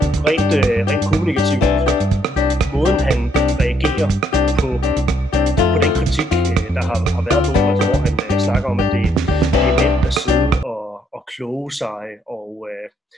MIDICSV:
0, 0, Header, 1, 4, 480
1, 0, Start_track
1, 0, Key_signature, 0, "major"
1, 0, Tempo, 495050
1, 1564, Time_signature, 4, 2, 24, 8
1, 10305, End_track
2, 0, Start_track
2, 0, Title_t, "Nylon-string guitar"
2, 0, Program_c, 0, 24
2, 365, Note_on_c, 0, 67, 57
2, 390, Note_on_c, 0, 62, 45
2, 514, Note_off_c, 0, 67, 0
2, 526, Note_off_c, 0, 62, 0
2, 843, Note_on_c, 0, 67, 52
2, 867, Note_on_c, 0, 62, 41
2, 993, Note_off_c, 0, 67, 0
2, 1004, Note_off_c, 0, 62, 0
2, 1322, Note_on_c, 0, 67, 50
2, 1345, Note_on_c, 0, 62, 53
2, 1472, Note_off_c, 0, 67, 0
2, 1483, Note_off_c, 0, 62, 0
2, 1559, Note_on_c, 0, 52, 79
2, 1568, Note_on_c, 0, 60, 70
2, 1571, Note_on_c, 0, 62, 87
2, 1574, Note_on_c, 0, 67, 79
2, 1710, Note_off_c, 0, 52, 0
2, 1715, Note_off_c, 0, 60, 0
2, 1716, Note_off_c, 0, 62, 0
2, 1718, Note_off_c, 0, 67, 0
2, 1806, Note_on_c, 0, 67, 51
2, 1812, Note_on_c, 0, 62, 48
2, 1954, Note_off_c, 0, 67, 0
2, 1957, Note_off_c, 0, 62, 0
2, 2290, Note_on_c, 0, 67, 56
2, 2299, Note_on_c, 0, 62, 51
2, 2309, Note_on_c, 0, 60, 42
2, 2436, Note_off_c, 0, 67, 0
2, 2440, Note_off_c, 0, 62, 0
2, 2445, Note_off_c, 0, 60, 0
2, 2764, Note_on_c, 0, 67, 60
2, 2773, Note_on_c, 0, 62, 55
2, 2785, Note_on_c, 0, 60, 46
2, 2913, Note_off_c, 0, 67, 0
2, 2917, Note_off_c, 0, 62, 0
2, 2923, Note_off_c, 0, 60, 0
2, 3241, Note_on_c, 0, 67, 53
2, 3252, Note_on_c, 0, 62, 56
2, 3261, Note_on_c, 0, 60, 49
2, 3391, Note_off_c, 0, 67, 0
2, 3397, Note_off_c, 0, 62, 0
2, 3401, Note_off_c, 0, 60, 0
2, 3721, Note_on_c, 0, 67, 58
2, 3744, Note_on_c, 0, 60, 43
2, 3871, Note_off_c, 0, 67, 0
2, 3882, Note_off_c, 0, 60, 0
2, 4195, Note_on_c, 0, 67, 61
2, 4205, Note_on_c, 0, 62, 60
2, 4216, Note_on_c, 0, 60, 44
2, 4348, Note_off_c, 0, 67, 0
2, 4353, Note_off_c, 0, 62, 0
2, 4359, Note_off_c, 0, 60, 0
2, 4679, Note_on_c, 0, 67, 57
2, 4688, Note_on_c, 0, 62, 51
2, 4699, Note_on_c, 0, 60, 46
2, 4830, Note_off_c, 0, 67, 0
2, 4835, Note_off_c, 0, 62, 0
2, 4840, Note_off_c, 0, 60, 0
2, 5164, Note_on_c, 0, 67, 56
2, 5176, Note_on_c, 0, 62, 54
2, 5184, Note_on_c, 0, 60, 50
2, 5313, Note_off_c, 0, 67, 0
2, 5319, Note_off_c, 0, 62, 0
2, 5323, Note_off_c, 0, 60, 0
2, 5402, Note_on_c, 0, 57, 77
2, 5414, Note_on_c, 0, 60, 80
2, 5420, Note_on_c, 0, 65, 95
2, 5552, Note_off_c, 0, 57, 0
2, 5558, Note_off_c, 0, 60, 0
2, 5561, Note_off_c, 0, 65, 0
2, 5640, Note_on_c, 0, 65, 58
2, 5660, Note_on_c, 0, 60, 40
2, 5791, Note_off_c, 0, 65, 0
2, 5801, Note_off_c, 0, 60, 0
2, 6119, Note_on_c, 0, 65, 63
2, 6143, Note_on_c, 0, 60, 50
2, 6271, Note_off_c, 0, 65, 0
2, 6283, Note_off_c, 0, 60, 0
2, 6619, Note_on_c, 0, 60, 45
2, 6761, Note_off_c, 0, 60, 0
2, 7081, Note_on_c, 0, 65, 63
2, 7103, Note_on_c, 0, 60, 42
2, 7232, Note_off_c, 0, 65, 0
2, 7243, Note_off_c, 0, 60, 0
2, 7313, Note_on_c, 0, 59, 73
2, 7319, Note_on_c, 0, 62, 83
2, 7328, Note_on_c, 0, 67, 85
2, 7469, Note_off_c, 0, 59, 0
2, 7471, Note_off_c, 0, 62, 0
2, 7476, Note_off_c, 0, 67, 0
2, 7555, Note_on_c, 0, 67, 52
2, 7576, Note_on_c, 0, 62, 46
2, 7709, Note_off_c, 0, 67, 0
2, 7720, Note_off_c, 0, 62, 0
2, 8041, Note_on_c, 0, 67, 50
2, 8059, Note_on_c, 0, 62, 46
2, 8193, Note_off_c, 0, 67, 0
2, 8201, Note_off_c, 0, 62, 0
2, 8520, Note_on_c, 0, 67, 58
2, 8535, Note_on_c, 0, 62, 43
2, 8672, Note_off_c, 0, 67, 0
2, 8679, Note_off_c, 0, 62, 0
2, 8997, Note_on_c, 0, 67, 54
2, 9020, Note_on_c, 0, 62, 47
2, 9151, Note_off_c, 0, 67, 0
2, 9162, Note_off_c, 0, 62, 0
2, 9239, Note_on_c, 0, 52, 74
2, 9248, Note_on_c, 0, 62, 83
2, 9249, Note_on_c, 0, 60, 89
2, 9255, Note_on_c, 0, 67, 79
2, 9392, Note_off_c, 0, 52, 0
2, 9396, Note_off_c, 0, 62, 0
2, 9397, Note_off_c, 0, 60, 0
2, 9400, Note_off_c, 0, 67, 0
2, 9486, Note_on_c, 0, 67, 54
2, 9499, Note_on_c, 0, 62, 53
2, 9508, Note_on_c, 0, 60, 46
2, 9635, Note_off_c, 0, 67, 0
2, 9642, Note_off_c, 0, 62, 0
2, 9646, Note_off_c, 0, 60, 0
2, 9965, Note_on_c, 0, 67, 67
2, 9979, Note_on_c, 0, 62, 64
2, 9987, Note_on_c, 0, 60, 43
2, 10114, Note_off_c, 0, 67, 0
2, 10121, Note_off_c, 0, 62, 0
2, 10125, Note_off_c, 0, 60, 0
2, 10305, End_track
3, 0, Start_track
3, 0, Title_t, "Fingered electric bass"
3, 0, Program_c, 1, 33
3, 16, Note_on_c, 1, 38, 75
3, 201, Note_off_c, 1, 38, 0
3, 370, Note_on_c, 1, 43, 78
3, 653, Note_off_c, 1, 43, 0
3, 736, Note_on_c, 1, 43, 82
3, 921, Note_off_c, 1, 43, 0
3, 981, Note_on_c, 1, 43, 64
3, 1253, Note_off_c, 1, 43, 0
3, 1333, Note_on_c, 1, 43, 77
3, 1517, Note_off_c, 1, 43, 0
3, 1574, Note_on_c, 1, 36, 86
3, 1855, Note_off_c, 1, 36, 0
3, 1939, Note_on_c, 1, 43, 70
3, 2123, Note_off_c, 1, 43, 0
3, 2286, Note_on_c, 1, 36, 74
3, 2570, Note_off_c, 1, 36, 0
3, 2660, Note_on_c, 1, 36, 82
3, 2843, Note_off_c, 1, 36, 0
3, 2896, Note_on_c, 1, 36, 73
3, 3169, Note_off_c, 1, 36, 0
3, 3243, Note_on_c, 1, 36, 84
3, 3430, Note_off_c, 1, 36, 0
3, 3487, Note_on_c, 1, 36, 81
3, 3771, Note_off_c, 1, 36, 0
3, 3851, Note_on_c, 1, 43, 74
3, 4038, Note_off_c, 1, 43, 0
3, 4204, Note_on_c, 1, 36, 81
3, 4490, Note_off_c, 1, 36, 0
3, 4569, Note_on_c, 1, 36, 79
3, 4757, Note_off_c, 1, 36, 0
3, 4811, Note_on_c, 1, 36, 73
3, 5087, Note_off_c, 1, 36, 0
3, 5168, Note_on_c, 1, 36, 86
3, 5354, Note_off_c, 1, 36, 0
3, 5410, Note_on_c, 1, 41, 80
3, 5694, Note_off_c, 1, 41, 0
3, 5769, Note_on_c, 1, 36, 83
3, 5957, Note_off_c, 1, 36, 0
3, 6121, Note_on_c, 1, 41, 87
3, 6408, Note_off_c, 1, 41, 0
3, 6487, Note_on_c, 1, 41, 83
3, 6676, Note_off_c, 1, 41, 0
3, 6726, Note_on_c, 1, 41, 72
3, 7004, Note_off_c, 1, 41, 0
3, 7083, Note_on_c, 1, 38, 80
3, 7271, Note_off_c, 1, 38, 0
3, 7328, Note_on_c, 1, 43, 81
3, 7613, Note_off_c, 1, 43, 0
3, 7693, Note_on_c, 1, 38, 73
3, 7880, Note_off_c, 1, 38, 0
3, 8045, Note_on_c, 1, 43, 82
3, 8331, Note_off_c, 1, 43, 0
3, 8412, Note_on_c, 1, 43, 71
3, 8600, Note_off_c, 1, 43, 0
3, 8651, Note_on_c, 1, 43, 74
3, 8740, Note_off_c, 1, 43, 0
3, 8769, Note_on_c, 1, 40, 80
3, 8984, Note_off_c, 1, 40, 0
3, 9006, Note_on_c, 1, 38, 81
3, 9222, Note_off_c, 1, 38, 0
3, 9243, Note_on_c, 1, 36, 87
3, 9805, Note_off_c, 1, 36, 0
3, 9965, Note_on_c, 1, 36, 89
3, 10305, Note_off_c, 1, 36, 0
3, 10305, End_track
4, 0, Start_track
4, 0, Title_t, "Drums"
4, 19, Note_on_c, 9, 36, 58
4, 19, Note_on_c, 9, 42, 44
4, 116, Note_off_c, 9, 36, 0
4, 116, Note_off_c, 9, 42, 0
4, 133, Note_on_c, 9, 36, 64
4, 133, Note_on_c, 9, 42, 52
4, 230, Note_off_c, 9, 36, 0
4, 230, Note_off_c, 9, 42, 0
4, 261, Note_on_c, 9, 37, 67
4, 357, Note_off_c, 9, 37, 0
4, 370, Note_on_c, 9, 42, 46
4, 466, Note_off_c, 9, 42, 0
4, 495, Note_on_c, 9, 42, 53
4, 592, Note_off_c, 9, 42, 0
4, 609, Note_on_c, 9, 37, 74
4, 609, Note_on_c, 9, 42, 52
4, 612, Note_on_c, 9, 36, 87
4, 706, Note_off_c, 9, 37, 0
4, 706, Note_off_c, 9, 42, 0
4, 708, Note_off_c, 9, 36, 0
4, 855, Note_on_c, 9, 42, 45
4, 952, Note_off_c, 9, 42, 0
4, 989, Note_on_c, 9, 42, 49
4, 1086, Note_off_c, 9, 42, 0
4, 1095, Note_on_c, 9, 36, 68
4, 1097, Note_on_c, 9, 37, 67
4, 1097, Note_on_c, 9, 42, 42
4, 1192, Note_off_c, 9, 36, 0
4, 1194, Note_off_c, 9, 37, 0
4, 1194, Note_off_c, 9, 42, 0
4, 1341, Note_on_c, 9, 42, 49
4, 1438, Note_off_c, 9, 42, 0
4, 1458, Note_on_c, 9, 42, 47
4, 1555, Note_off_c, 9, 42, 0
4, 1573, Note_on_c, 9, 36, 82
4, 1577, Note_on_c, 9, 42, 42
4, 1670, Note_off_c, 9, 36, 0
4, 1674, Note_off_c, 9, 42, 0
4, 1822, Note_on_c, 9, 37, 66
4, 1822, Note_on_c, 9, 42, 50
4, 1919, Note_off_c, 9, 37, 0
4, 1919, Note_off_c, 9, 42, 0
4, 1942, Note_on_c, 9, 42, 44
4, 2039, Note_off_c, 9, 42, 0
4, 2048, Note_on_c, 9, 42, 41
4, 2051, Note_on_c, 9, 36, 72
4, 2145, Note_off_c, 9, 42, 0
4, 2148, Note_off_c, 9, 36, 0
4, 2177, Note_on_c, 9, 37, 74
4, 2274, Note_off_c, 9, 37, 0
4, 2297, Note_on_c, 9, 42, 42
4, 2394, Note_off_c, 9, 42, 0
4, 2425, Note_on_c, 9, 42, 53
4, 2522, Note_off_c, 9, 42, 0
4, 2528, Note_on_c, 9, 37, 69
4, 2528, Note_on_c, 9, 42, 49
4, 2530, Note_on_c, 9, 36, 86
4, 2625, Note_off_c, 9, 37, 0
4, 2625, Note_off_c, 9, 42, 0
4, 2627, Note_off_c, 9, 36, 0
4, 2768, Note_on_c, 9, 42, 47
4, 2865, Note_off_c, 9, 42, 0
4, 2895, Note_on_c, 9, 42, 43
4, 2992, Note_off_c, 9, 42, 0
4, 3010, Note_on_c, 9, 36, 59
4, 3011, Note_on_c, 9, 37, 60
4, 3011, Note_on_c, 9, 42, 49
4, 3107, Note_off_c, 9, 36, 0
4, 3108, Note_off_c, 9, 37, 0
4, 3108, Note_off_c, 9, 42, 0
4, 3257, Note_on_c, 9, 37, 66
4, 3257, Note_on_c, 9, 42, 47
4, 3354, Note_off_c, 9, 37, 0
4, 3354, Note_off_c, 9, 42, 0
4, 3378, Note_on_c, 9, 42, 49
4, 3475, Note_off_c, 9, 42, 0
4, 3487, Note_on_c, 9, 42, 44
4, 3490, Note_on_c, 9, 36, 79
4, 3584, Note_off_c, 9, 42, 0
4, 3587, Note_off_c, 9, 36, 0
4, 3733, Note_on_c, 9, 37, 77
4, 3733, Note_on_c, 9, 42, 55
4, 3830, Note_off_c, 9, 37, 0
4, 3830, Note_off_c, 9, 42, 0
4, 3860, Note_on_c, 9, 42, 48
4, 3957, Note_off_c, 9, 42, 0
4, 3971, Note_on_c, 9, 36, 65
4, 3977, Note_on_c, 9, 42, 55
4, 4068, Note_off_c, 9, 36, 0
4, 4074, Note_off_c, 9, 42, 0
4, 4099, Note_on_c, 9, 37, 71
4, 4196, Note_off_c, 9, 37, 0
4, 4208, Note_on_c, 9, 42, 48
4, 4305, Note_off_c, 9, 42, 0
4, 4341, Note_on_c, 9, 42, 54
4, 4438, Note_off_c, 9, 42, 0
4, 4446, Note_on_c, 9, 37, 70
4, 4446, Note_on_c, 9, 42, 54
4, 4447, Note_on_c, 9, 36, 89
4, 4543, Note_off_c, 9, 37, 0
4, 4543, Note_off_c, 9, 42, 0
4, 4544, Note_off_c, 9, 36, 0
4, 4686, Note_on_c, 9, 42, 46
4, 4783, Note_off_c, 9, 42, 0
4, 4815, Note_on_c, 9, 42, 51
4, 4912, Note_off_c, 9, 42, 0
4, 4928, Note_on_c, 9, 36, 62
4, 4928, Note_on_c, 9, 37, 63
4, 4928, Note_on_c, 9, 42, 47
4, 5025, Note_off_c, 9, 36, 0
4, 5025, Note_off_c, 9, 37, 0
4, 5025, Note_off_c, 9, 42, 0
4, 5173, Note_on_c, 9, 42, 47
4, 5270, Note_off_c, 9, 42, 0
4, 5297, Note_on_c, 9, 42, 50
4, 5394, Note_off_c, 9, 42, 0
4, 5409, Note_on_c, 9, 36, 77
4, 5409, Note_on_c, 9, 42, 50
4, 5506, Note_off_c, 9, 36, 0
4, 5506, Note_off_c, 9, 42, 0
4, 5647, Note_on_c, 9, 37, 75
4, 5647, Note_on_c, 9, 42, 48
4, 5744, Note_off_c, 9, 37, 0
4, 5744, Note_off_c, 9, 42, 0
4, 5770, Note_on_c, 9, 42, 44
4, 5867, Note_off_c, 9, 42, 0
4, 5877, Note_on_c, 9, 42, 47
4, 5884, Note_on_c, 9, 36, 65
4, 5974, Note_off_c, 9, 42, 0
4, 5981, Note_off_c, 9, 36, 0
4, 6002, Note_on_c, 9, 37, 66
4, 6099, Note_off_c, 9, 37, 0
4, 6123, Note_on_c, 9, 42, 43
4, 6220, Note_off_c, 9, 42, 0
4, 6251, Note_on_c, 9, 42, 46
4, 6348, Note_off_c, 9, 42, 0
4, 6366, Note_on_c, 9, 36, 83
4, 6366, Note_on_c, 9, 37, 66
4, 6366, Note_on_c, 9, 42, 50
4, 6463, Note_off_c, 9, 36, 0
4, 6463, Note_off_c, 9, 37, 0
4, 6463, Note_off_c, 9, 42, 0
4, 6607, Note_on_c, 9, 42, 45
4, 6704, Note_off_c, 9, 42, 0
4, 6736, Note_on_c, 9, 42, 45
4, 6833, Note_off_c, 9, 42, 0
4, 6847, Note_on_c, 9, 36, 63
4, 6849, Note_on_c, 9, 37, 57
4, 6849, Note_on_c, 9, 42, 43
4, 6944, Note_off_c, 9, 36, 0
4, 6946, Note_off_c, 9, 37, 0
4, 6946, Note_off_c, 9, 42, 0
4, 7084, Note_on_c, 9, 37, 66
4, 7084, Note_on_c, 9, 42, 55
4, 7181, Note_off_c, 9, 37, 0
4, 7181, Note_off_c, 9, 42, 0
4, 7214, Note_on_c, 9, 42, 50
4, 7311, Note_off_c, 9, 42, 0
4, 7326, Note_on_c, 9, 42, 50
4, 7327, Note_on_c, 9, 36, 87
4, 7423, Note_off_c, 9, 42, 0
4, 7424, Note_off_c, 9, 36, 0
4, 7573, Note_on_c, 9, 37, 70
4, 7573, Note_on_c, 9, 42, 50
4, 7670, Note_off_c, 9, 37, 0
4, 7670, Note_off_c, 9, 42, 0
4, 7694, Note_on_c, 9, 36, 57
4, 7696, Note_on_c, 9, 42, 43
4, 7791, Note_off_c, 9, 36, 0
4, 7793, Note_off_c, 9, 42, 0
4, 7808, Note_on_c, 9, 36, 64
4, 7812, Note_on_c, 9, 42, 48
4, 7905, Note_off_c, 9, 36, 0
4, 7909, Note_off_c, 9, 42, 0
4, 7938, Note_on_c, 9, 37, 74
4, 8035, Note_off_c, 9, 37, 0
4, 8051, Note_on_c, 9, 42, 45
4, 8148, Note_off_c, 9, 42, 0
4, 8177, Note_on_c, 9, 42, 50
4, 8274, Note_off_c, 9, 42, 0
4, 8288, Note_on_c, 9, 36, 87
4, 8385, Note_off_c, 9, 36, 0
4, 8528, Note_on_c, 9, 36, 51
4, 8624, Note_off_c, 9, 36, 0
4, 8766, Note_on_c, 9, 36, 70
4, 8863, Note_off_c, 9, 36, 0
4, 8886, Note_on_c, 9, 38, 55
4, 8983, Note_off_c, 9, 38, 0
4, 9004, Note_on_c, 9, 36, 75
4, 9100, Note_off_c, 9, 36, 0
4, 9132, Note_on_c, 9, 38, 58
4, 9229, Note_off_c, 9, 38, 0
4, 9243, Note_on_c, 9, 36, 93
4, 9244, Note_on_c, 9, 49, 80
4, 9340, Note_off_c, 9, 36, 0
4, 9341, Note_off_c, 9, 49, 0
4, 9482, Note_on_c, 9, 37, 82
4, 9482, Note_on_c, 9, 42, 57
4, 9579, Note_off_c, 9, 37, 0
4, 9579, Note_off_c, 9, 42, 0
4, 9725, Note_on_c, 9, 36, 91
4, 9822, Note_off_c, 9, 36, 0
4, 9856, Note_on_c, 9, 37, 70
4, 9953, Note_off_c, 9, 37, 0
4, 9970, Note_on_c, 9, 42, 49
4, 10066, Note_off_c, 9, 42, 0
4, 10203, Note_on_c, 9, 37, 72
4, 10204, Note_on_c, 9, 36, 89
4, 10300, Note_off_c, 9, 37, 0
4, 10301, Note_off_c, 9, 36, 0
4, 10305, End_track
0, 0, End_of_file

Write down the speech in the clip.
rent, øh, rent kommunikativt, måden han reagerer på på den kritik, øh, der har, har været på, altså hvor han øh, snakker om, at det, det er nemt at sidde og, og kloge sig, og, øh,